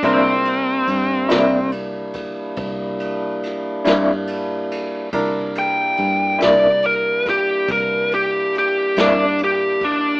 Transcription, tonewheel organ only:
X:1
M:12/8
L:1/8
Q:3/8=47
K:C
V:1 name="Tonewheel organ"
[F,_A,_B,D] [G,B,DE]8- [G,B,DE]3 | [G,_B,DE]12 |]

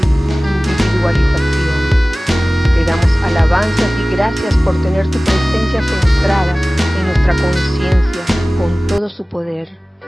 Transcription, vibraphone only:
X:1
M:4/4
L:1/16
Q:"Swing 16ths" 1/4=80
K:D#phr
V:1 name="Vibraphone"
[A,DEFG]6 [B,D^EG]4 z2 [B,DEA]3 z | [A,DEG]4 [B,C=D^EG]4 [A,C^DF]4 [A,CDF]3 z | [A,DEG]6 [B,D^EG]4 z2 [B,DEG]3 z |]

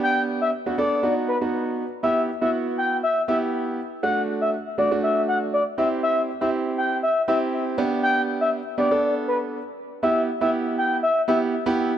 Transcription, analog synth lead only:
X:1
M:4/4
L:1/16
Q:1/4=120
K:Em
V:1 name="Analog synth lead"
g2 z e z2 d3 z B z4 z | e2 z e z2 g2 e2 e z4 z | f2 z e z2 d2 e2 f z d z e z | e2 z e z2 g2 e2 e z4 z |
g2 z e z2 d3 z B z4 z | e2 z e z2 g2 e2 e z4 z |]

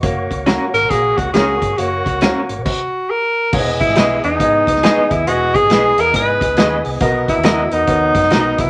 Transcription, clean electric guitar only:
X:1
M:4/4
L:1/8
Q:"Swing" 1/4=138
K:Elyd
V:1 name="Clean electric guitar"
z2 [CFA] z3 [CFA] z | z2 [CFA] z4 z | z2 [GBd] z3 [GBd] z | z2 [GBd] z3 [GBd] z |
z2 [FAd] z3 [FAd] z |]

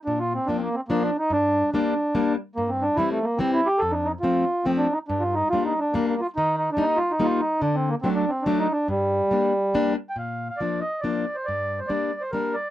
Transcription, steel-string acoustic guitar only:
X:1
M:3/4
L:1/8
Q:"Swing" 1/4=142
K:Gm
V:1 name="Steel-string acoustic guitar"
B,,2 [F,B,D] z [F,B,D] z | G,,2 [G,B,D] z [G,B,D] z | G,,2 [=E,G,C] z [E,G,C] z | F,,2 [F,A,C] z [F,A,C] z |
G,,2 [G,B,D] z [G,B,D] z | E,2 [G,B,E] z [G,B,E] z | D,2 [^F,A,D] z [F,A,D] z | G,,2 [G,B,D] z [G,B,D] z |
[K:Bb] B,,2 [F,B,D] z [F,B,D] z | G,,2 [G,B,D] z [G,B,D] z |]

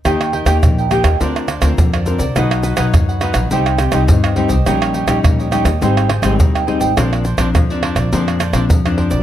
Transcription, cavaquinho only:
X:1
M:4/4
L:1/16
Q:1/4=104
K:Eb
V:1 name="Cavaquinho"
[GBeg]2 [GBeg] [GBeg] z [Beg] [GBeg] [eg] [DBcd]2 [DBcd] [DBcd] z [Bcd] [DBcd] [Bcd] | [^F=B^d^f]2 [FBdf] [FBdf] z [Bdf] [FBdf] [Bdf] [EGce]2 [EGce] [EGce] z [Gce] [EGce] [Gce] | [EG_de]2 [EGde] [EGde] z [Gde] [EGde] [Gde] [Aceg]2 [Aceg] [Aceg] z [ceg] [Aceg] [ceg] | [DBcd]2 [DBcd] [DBcd] z [Bcd] [DBcd] [Bcd] [DBcd]2 [DBcd] [DBcd] z [Bcd] [DBcd] [Bcd] |]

